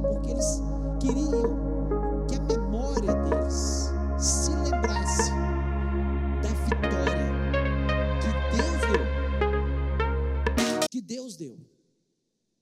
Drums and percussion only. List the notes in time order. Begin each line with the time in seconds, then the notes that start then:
1.09 cross-stick
1.44 cross-stick
2.97 cross-stick
3.32 cross-stick
4.84 cross-stick
5.19 cross-stick
6.72 cross-stick
7.07 cross-stick
8.59 cross-stick
8.94 cross-stick
10.47 cross-stick
10.58 snare, closed hi-hat
10.70 closed hi-hat
10.82 open hi-hat